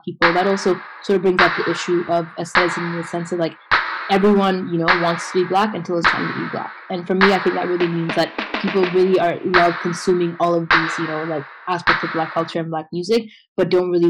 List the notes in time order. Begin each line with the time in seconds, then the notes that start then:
0.23 clap
1.40 clap
2.56 clap
3.72 clap
4.89 clap
6.05 clap
7.22 clap
7.80 snare
8.09 snare
8.38 snare
8.54 snare
8.68 snare
8.83 snare
9.55 clap
10.72 clap
11.88 clap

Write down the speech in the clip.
people, that also sort of brings up the issue of aestheticism in the sense of like everyone you know wants to be Black until it's time to be Black. And for me, I think that really means that people really are love consuming all of these you know like aspects of Black culture and Black music, but don't really